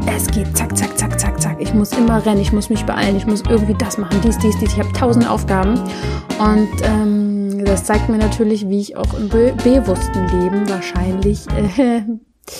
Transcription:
Already playing: G#3 C4 D4 F4 A#4
0.01 F2, muted clean electric guitar stroke, snare, open hi-hat
0.16 muted clean electric guitar stroke
0.27 D#2 F3 A#3 D4 G4, kick, closed hi-hat
0.44 snare
0.54 G3 D4 D#4 F4 A#4, muted clean electric guitar stroke, closed hi-hat
0.70 G2 G3 D4 D#4 F4 G4
0.82 D#5, muted clean electric guitar stroke, muted fingered electric bass stroke, snare, closed hi-hat
0.98 A#1, muted clean electric guitar stroke
1.10 F3 A#3 D4 G4 D5, closed hi-hat
1.25 G3 D4 D#4 F4 A#4, muted clean electric guitar stroke, kick
1.38 D#3, closed hi-hat
1.52 muted clean electric guitar stroke, muted fingered electric bass stroke
1.64 A#1 F3 A#3 D4 G4, closed hi-hat
1.80 muted clean electric guitar stroke
1.91 F3 G3 A#3 D4 D#4 F4 G4 A4 D5, muted fingered electric bass stroke, snare, closed hi-hat
2.08 D#3 A#3 D4 G4, kick
2.19 muted clean electric guitar stroke, muted fingered electric bass stroke, open hi-hat
2.34 D2, muted clean electric guitar stroke, snare
2.46 G#1 F#3 B3 D#4 A#4, kick, closed hi-hat
2.63 muted fingered electric bass stroke
2.74 G#1 G#3 B3 D#4 F#4 A#4, muted clean electric guitar stroke, closed hi-hat
2.91 G#3 B3 D#4 F#4 A#4
3.00 G#1, muted clean electric guitar stroke, snare, closed hi-hat
3.16 muted clean electric guitar stroke
3.28 F#3 B3 D#4 A#4, closed hi-hat
3.43 G#2 G#3 B3 D#4 F#4 G#4, muted clean electric guitar stroke, kick
3.55 C#2 F3 B3 D#4 A#4, closed hi-hat
3.71 F2 C5, muted clean electric guitar stroke
3.83 F3 B3 D#4 A#4 C#5, closed hi-hat
3.98 D#5, muted clean electric guitar stroke, muted fingered electric bass stroke
4.10 C#2 F3 B3 C#4 D#4 A#4 F5, snare, closed hi-hat
4.26 B3 D#4 A#4, kick
4.30 G#5
4.37 F2 B5, muted clean electric guitar stroke, snare, open hi-hat
4.53 A#5, muted clean electric guitar stroke, snare
4.65 F#2 F3 A#3 D#4 G#4 C6, kick, closed hi-hat
4.82 snare
4.93 F#3 A#3 D#4 F4 G#4, muted clean electric guitar stroke, closed hi-hat
5.08 A#2 F#3 A#3 D#4 F4 G#4
5.21 muted clean electric guitar stroke, snare, closed hi-hat
5.35 C#2, muted clean electric guitar stroke
5.48 F3 A#3 D#4 G#4, snare, closed hi-hat
5.63 F#3 A#3 D#4 F4 G#4, muted clean electric guitar stroke, kick
5.75 F#3, closed hi-hat
5.90 muted clean electric guitar stroke, muted fingered electric bass stroke, snare
6.02 C#2 F3 A#3 D#4 G#4, closed hi-hat
6.18 muted clean electric guitar stroke
6.29 F3 F#3 A#3 D#4 F4 G#4 A#4 D#5, muted fingered electric bass stroke, snare, closed hi-hat
6.45 F#3 A#3 D#4 G#4 F#5, kick
6.56 A#5, muted clean electric guitar stroke, muted fingered electric bass stroke, open hi-hat
6.71 F2 C#6, muted clean electric guitar stroke
6.83 F2 B3 D#4 F4 D#5 F5 G#5, kick, snare
7.66 F2 B3 D#4 F4 D#5 F5 G#5, kick, snare
7.92 A#1 A#3 D4 F4 F5 G#5 A#5, kick, snare
8.21 A#1 A#3 D4 F4 F5 G#5 A#5, kick, snare
9.04 G1, kick, crash
9.19 muted fingered electric bass stroke, closed hi-hat
9.30 G1 G3 A#3 C4 F4 A4, kick, closed hi-hat
9.47 closed hi-hat
9.58 G3 A#3 C4 F4 A4, snare, closed hi-hat
9.74 muted fingered electric bass stroke, kick, closed hi-hat
9.85 G1 G3 A#3 C4 F4 A4, closed hi-hat
9.95 A4
10.01 kick, closed hi-hat
10.14 G1, closed hi-hat
10.28 kick, snare
10.41 closed hi-hat
10.52 G4, closed hi-hat
10.68 snare, closed hi-hat
10.72 F4
10.84 closed hi-hat
10.96 G2, kick, open hi-hat
11.10 G3 A#3 C4 F4 A4, muted fingered electric bass stroke, closed hi-hat
11.22 D2, kick, closed hi-hat
11.38 muted fingered electric bass stroke, closed hi-hat
11.47 D2 F3 G#3 C4 D4 G#4, kick, closed hi-hat
11.65 closed hi-hat

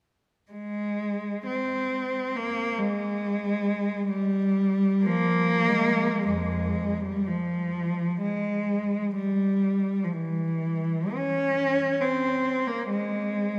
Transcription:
0.52 G#3
1.47 C4
2.36 A#3
2.78 G#3
4.09 G3
5.05 F3 A#3
5.68 G#3
6.28 F2 G#3
7.02 G3
7.27 F3
8.22 G#3
9.16 G3
10.04 F3
10.13 E3
11.15 C#4
12.02 C4
12.67 A#3
12.89 G#3

